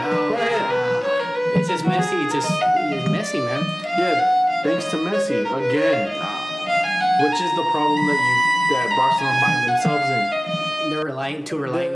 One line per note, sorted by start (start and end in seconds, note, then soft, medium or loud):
0.05 0.37 B4 medium
0.38 0.54 G#4 medium
0.54 0.70 A#4 medium
0.70 1.03 B4 medium
1.04 1.19 C#5 medium
1.19 1.35 A#4 medium
1.35 1.66 B4 medium
1.68 1.74 A#4 medium
1.85 1.99 F#4 medium
1.98 2.30 G#4 medium
2.31 2.46 A#4 medium
2.46 2.61 D#5 medium
2.61 2.77 F#5 medium
2.76 2.93 F5 medium
2.92 3.24 D#5 medium
3.23 3.54 D5 medium
3.55 3.87 D#5 medium
3.86 4.18 F5 medium
4.19 4.51 F#5 medium
4.50 4.66 F5 medium
4.66 4.82 C#5 medium
4.81 5.13 D#5 medium
5.13 5.20 C#5 medium
5.30 5.46 B4 medium
5.45 5.51 A#4 medium
5.61 5.77 B4 medium
5.77 5.93 C#5 medium
5.93 6.09 F5 medium
6.08 6.69 D#5 medium
6.69 6.86 F5 medium
6.86 7.02 G#5 medium
7.01 7.18 F#5 medium
7.19 7.35 G#5 medium
7.32 7.95 A#5 medium
7.97 8.91 B5 medium
8.90 9.22 A#5 medium
9.21 9.67 G#5 medium
9.68 9.84 F#5 medium
9.83 10.30 F5 medium
10.31 10.46 D#5 medium
10.47 11.02 D#5 medium